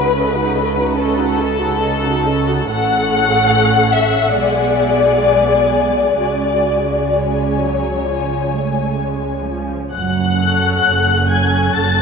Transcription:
Already playing: C#2 C#3 D#4 F#4 B4 F#5
0.13 C#4 A4 D#5
0.35 D#4 F#4 F#5
0.54 C#4 A4 D#5
0.76 D#4 F#4 F#5
0.97 C#4 A4 D#5
1.18 D#4 F#4 F#5
1.39 C#4 A4 D#5
1.58 D#4 F#4 F#5
1.79 C#4 A4 D#5
2.02 D#4 F#4 F#5
2.25 C#4 A4 D#5
2.47 D#4 F#4 F#5
2.68 A1 A2 C#4 A4 F#5
3.94 E5
4.35 B1 B2 G#3 G#4 D5 G#5
6.18 C#2 C#3 G#3 F#4 D5 G#5
7.10 G#3 D5
7.15 C#5 G#5
7.61 F#3
8.07 F3 G#5
8.54 A3
9.00 G#3
9.45 F3
9.92 F#1 F#2 F#5 F#6
10.37 C#4 A4
10.82 F#1 F#2
11.28 C#4 A4 G#5 G#6
11.73 F#1 F#2 A5 A6

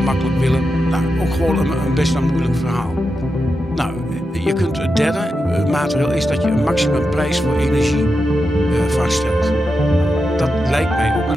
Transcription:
Already playing: C2 E3 C4 G4 B4
0.00 G3
0.12 G2
0.24 C3
0.37 C3
0.49 E2
0.62 E2
0.74 E3
0.86 E3
0.99 B2
1.11 C2
1.24 C2
1.36 E2
1.48 G3
1.61 G2
1.73 C3
1.86 C3
1.98 E2
2.11 E2
2.23 E3
2.35 E3
2.48 B2
2.60 C2
2.73 C2
2.85 E2
2.97 G3
3.10 G2
3.22 C3
3.35 C3
3.47 E2
3.59 E2
3.72 E3
3.84 E3
3.96 B2
4.09 C2
4.21 C2
4.34 E2
4.46 G3
4.59 G2
4.71 D2 F3 E5
4.83 F2
4.95 A3
5.05 A2 D4
5.17 F3 A4
5.33 D3
5.45 F2
5.57 G2
5.70 F3 C5 D5
5.82 F3
5.94 C3
6.07 D2
6.19 D2
6.32 F2
6.44 A3
6.56 A2
6.69 F3 C5
6.81 D3
6.94 F2
7.06 G2
7.19 F3
7.31 F3
7.43 C3 A4
7.56 D2
7.69 D2
7.81 F2
7.93 A3
8.06 A2
8.18 F3
8.30 D3
8.43 F2
8.55 G2
8.68 F3
8.80 F3
8.92 C3 C5
9.05 D2
9.17 D2
9.30 F2
9.42 A3
9.54 A2
9.67 F3 D5
9.79 D3
9.91 F2
10.04 G2
10.16 F3 E5
10.29 F3
10.41 C3
10.53 D2
10.66 D2 F5
10.78 F2
10.91 A3 G5
11.03 A2
11.15 F3 F5
11.27 D3

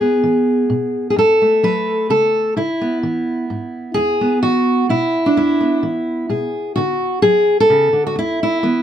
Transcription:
Already playing: E2 G#4
0.01 B3
0.24 E3
0.70 B2
1.10 G#4
1.16 F#2 A4
1.42 A3
1.63 F#3 B4
2.10 C#3 A4
2.57 C#3 E4
2.81 B3
3.03 E3
3.50 G#2
3.94 E2 G#4
4.21 B3
4.43 E3 F#4
4.89 B2 E4
5.26 D4
5.37 E2 E4
5.60 B3
5.83 E3
6.29 B2 G#4
6.76 D3 F#4
7.22 F#3 G#4
7.60 A4
7.70 C#3
7.93 D3
8.07 F#4
8.16 E2 E4
8.43 E4
8.63 E3 B3

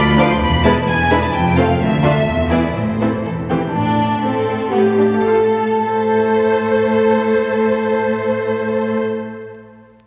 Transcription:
Already playing: D2 B5
0.17 F3 D4 F4 B4 D6
0.30 C6
0.41 E1 E2 B5
0.64 G#3 B3 E4 B4 A5
0.87 E1 E2 G#5
1.10 G#3 D4 E4 B4 B5
1.22 A5
1.33 F1 F2 G5
1.57 A3 C4 F4 A4 F5
1.81 D2 E5
2.02 A3 D4 F4 A4
2.27 E1 E2
2.50 E3 B3 E4 G#4 D5
2.76 A1 A2 C5
3.01 E3 C4 E4 A4
3.25 E1 E2 A4
3.49 E3 C4 G4
3.74 A2 D4
3.98 E5
4.22 A2 C4 A4
4.46 E5
4.71 A2 B3 G4 F5
4.98 D4 F5
5.12 A4
5.24 A2 F4
5.54 F5
5.84 A2 A3 A4 C5 E5

